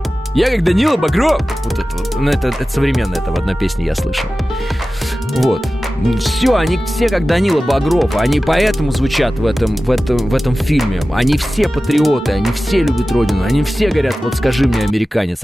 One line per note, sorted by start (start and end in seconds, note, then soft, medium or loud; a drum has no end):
0.05 0.65 G1 loud
0.05 0.44 A4 loud
0.05 kick loud
0.05 closed hi-hat medium
0.26 closed hi-hat medium
0.46 closed hi-hat loud
0.67 0.87 G2 loud
0.67 0.96 A#4 medium
0.67 kick medium
0.88 clap loud
0.88 closed hi-hat medium
0.98 1.17 F#4 medium
1.08 1.38 G1 loud
1.08 kick loud
1.08 closed hi-hat medium
1.19 1.48 G4 medium
1.29 closed hi-hat medium
1.39 1.69 G1 loud
1.39 kick medium
1.50 1.69 A4 medium
1.50 clap loud
1.50 closed hi-hat medium
1.57 closed hi-hat medium
1.63 closed hi-hat soft
1.70 2.30 D#1 loud
1.70 2.00 A#4 loud
1.70 kick loud
1.70 closed hi-hat medium
1.81 cross-stick medium
1.91 closed hi-hat soft
1.98 2.11 A#4 medium
1.98 closed hi-hat medium
2.05 closed hi-hat medium
2.12 2.31 A4 medium
2.12 closed hi-hat medium
2.32 2.75 D#1 loud
2.32 2.52 G4 medium
2.32 kick loud
2.32 closed hi-hat medium
2.53 clap loud
2.53 closed hi-hat medium
2.74 2.94 A#1 loud
2.74 2.93 A#4 medium
2.95 3.34 D#1 loud
2.95 3.14 A4 medium
2.95 kick loud
2.95 closed hi-hat medium
3.05 closed hi-hat medium
3.15 3.34 G4 loud
3.15 closed hi-hat medium
3.36 3.96 D#1 loud
3.36 3.75 A#4 loud
3.36 kick loud
3.98 4.38 D#1 loud
3.98 4.27 C5 medium
3.98 kick loud
4.19 clap loud
4.29 4.48 G4 medium
4.39 4.62 D#1 loud
4.39 kick loud
4.50 4.59 A4 medium
4.60 4.70 D1 loud
4.60 4.99 A#4 medium
4.70 5.00 D#1 loud
4.70 kick medium
4.70 cross-stick medium
4.81 clap medium
5.01 5.24 G1 loud
5.01 5.22 A3 loud
5.01 5.23 A#3 medium
5.01 5.23 G4 loud
5.01 5.31 A#4 medium
5.01 kick loud
5.01 closed hi-hat medium
5.12 cross-stick medium
5.22 5.42 D3 loud
5.22 closed hi-hat soft
5.29 5.53 A3 medium
5.29 5.53 A#3 medium
5.29 5.42 A#4 medium
5.29 closed hi-hat medium
5.33 5.54 F#4 medium
5.33 closed hi-hat medium
5.43 5.62 A4 medium
5.43 closed hi-hat loud
5.63 6.23 G1 loud
5.63 5.91 A3 medium
5.63 5.91 A#3 medium
5.63 5.83 G4 medium
5.63 5.92 G4 medium
5.63 kick loud
5.63 closed hi-hat medium
5.84 clap loud
5.84 closed hi-hat medium
6.04 6.47 A#3 medium
6.04 6.46 A4 medium
6.04 6.24 A#4 medium
6.04 6.47 A#4 medium
6.26 6.65 G1 loud
6.26 6.45 A4 medium
6.26 kick loud
6.26 closed hi-hat medium
6.36 closed hi-hat medium
6.46 6.65 G4 medium
6.46 closed hi-hat medium
6.66 7.27 G1 loud
6.66 6.88 A3 loud
6.66 6.88 A#3 medium
6.66 6.88 G4 loud
6.66 7.06 A4 loud
6.66 kick loud
6.66 closed hi-hat medium
6.88 closed hi-hat medium
6.97 7.18 A3 medium
6.97 7.19 A#3 medium
6.97 7.19 D4 medium
7.08 closed hi-hat medium
7.28 7.49 G2 loud
7.28 7.56 A3 medium
7.28 7.57 A#3 medium
7.28 7.57 G4 medium
7.28 7.58 A#4 medium
7.28 kick loud
7.50 clap loud
7.50 closed hi-hat medium
7.60 7.79 F#4 medium
7.70 8.00 G1 loud
7.70 8.12 A3 medium
7.70 8.12 A#3 medium
7.70 8.13 G4 medium
7.70 kick loud
7.70 closed hi-hat medium
7.81 8.10 G4 medium
7.91 closed hi-hat medium
8.01 8.31 G1 loud
8.01 kick medium
8.12 8.31 A4 medium
8.12 clap medium
8.12 closed hi-hat medium
8.19 closed hi-hat medium
8.26 closed hi-hat soft
8.31 8.92 D#1 loud
8.31 8.53 D#3 medium
8.31 8.53 C4 medium
8.31 8.54 G4 loud
8.31 kick loud
8.31 closed hi-hat medium
8.43 cross-stick medium
8.53 closed hi-hat soft
8.60 8.84 D#3 medium
8.60 8.84 C4 medium
8.60 closed hi-hat medium
8.64 8.85 G4 medium
8.64 closed hi-hat medium
8.74 closed hi-hat medium
8.95 9.37 D#1 loud
8.95 9.23 D#3 medium
8.95 9.23 C4 medium
8.95 9.23 G4 medium
8.95 kick medium
8.95 closed hi-hat medium
9.15 clap loud
9.15 closed hi-hat medium
9.35 9.56 A#1 loud
9.35 9.77 D#3 medium
9.35 9.78 C4 medium
9.35 9.78 D4 medium
9.57 9.96 D#1 loud
9.57 kick loud
9.57 closed hi-hat medium
9.67 closed hi-hat medium
9.77 closed hi-hat medium
9.97 10.58 D#1 loud
9.97 10.19 D#3 loud
9.97 10.19 C4 loud
9.97 10.19 G4 loud
9.97 kick loud
9.97 closed hi-hat medium
10.19 closed hi-hat medium
10.29 10.50 D#3 medium
10.29 10.50 C4 medium
10.29 10.50 A4 medium
10.39 closed hi-hat loud
10.60 11.00 D#1 loud
10.60 10.88 D#3 medium
10.60 10.88 C4 medium
10.60 10.88 D4 medium
10.60 kick loud
10.81 clap loud
10.81 closed hi-hat medium
11.01 11.24 D#1 loud
11.01 11.43 D#3 medium
11.01 11.43 C4 medium
11.01 11.44 G4 medium
11.01 kick loud
11.01 closed hi-hat medium
11.22 11.32 D1 loud
11.22 closed hi-hat soft
11.27 closed hi-hat medium
11.32 11.62 D#1 loud
11.32 kick medium
11.32 cross-stick medium
11.32 closed hi-hat medium
11.38 closed hi-hat medium
11.43 clap loud
11.43 closed hi-hat medium
11.53 closed hi-hat medium
11.64 11.86 G1 loud
11.64 11.84 A3 loud
11.64 11.85 A#3 medium
11.64 11.85 G4 loud
11.64 11.93 A#4 loud
11.64 kick loud
11.64 closed hi-hat medium
11.74 cross-stick medium
11.84 12.04 D3 loud
11.84 closed hi-hat soft
11.91 12.15 A3 medium
11.91 12.15 A#3 medium
11.91 12.04 A#4 medium
11.91 closed hi-hat soft
11.95 12.16 F#4 medium
11.95 closed hi-hat medium
12.05 12.24 A4 medium
12.05 closed hi-hat loud
12.25 12.85 G1 loud
12.25 12.53 A3 medium
12.25 12.53 A#3 medium
12.25 12.45 G4 medium
12.25 12.54 G4 medium
12.25 kick loud
12.25 closed hi-hat medium
12.46 clap loud
12.46 closed hi-hat medium
12.66 13.09 A#3 medium
12.66 13.08 A4 medium
12.66 12.86 A#4 medium
12.66 13.09 A#4 medium
12.88 13.27 G1 loud
12.88 13.07 A4 medium
12.88 kick loud
12.88 closed hi-hat medium
12.98 closed hi-hat medium
13.08 13.27 G4 medium
13.08 closed hi-hat medium
13.29 13.89 G1 loud
13.29 13.50 A3 loud
13.29 13.50 A#3 medium
13.29 13.50 G4 loud
13.29 13.68 A4 medium
13.29 kick loud
13.29 closed hi-hat medium
13.50 closed hi-hat medium
13.59 13.81 A3 medium
13.59 13.81 A#3 medium
13.59 13.81 D4 medium
13.70 closed hi-hat loud
13.90 14.11 G2 loud
13.90 14.18 A3 medium
13.90 14.19 A#3 medium
13.90 14.19 G4 medium
13.90 14.20 A#4 medium
13.90 kick loud
14.12 clap loud
14.12 closed hi-hat loud
14.22 14.41 F#4 medium
14.32 14.62 G1 loud
14.32 14.74 A3 medium
14.32 14.74 A#3 medium
14.32 14.75 G4 medium
14.32 kick loud
14.32 closed hi-hat medium
14.43 14.72 G4 medium
14.53 closed hi-hat medium
14.64 14.90 G1 loud
14.64 kick loud
14.74 14.90 A4 medium
14.74 clap loud
14.74 closed hi-hat medium
14.81 closed hi-hat medium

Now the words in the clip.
я как Данила Багров, вот это вот, ну это, это современная, это в одной песне я слышал, вот, все, они все как Данила Багров, они поэтому звучат в этом, в, этом, в этом фильме. Они все патриоты, они все любят родину, они все говорят, вот скажи мне, американец.